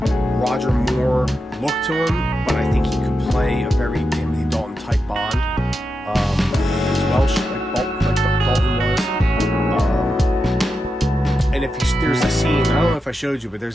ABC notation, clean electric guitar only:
X:1
M:4/4
L:1/16
Q:"Swing 16ths" 1/4=74
K:F#dor
V:1 name="Clean electric guitar"
z8 A F D C2 z3 | z8 z F D C4- C | z8 A G2 F D C3 | z8 z2 E2 F E3 |]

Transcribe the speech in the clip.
Roger Moore look to him, but I think he could play a very Timothy Dalton type Bond. Um, he's Welsh, like Bal- like Dalton was. Um, and if you, there's a scene, I don't know if I showed you, but there's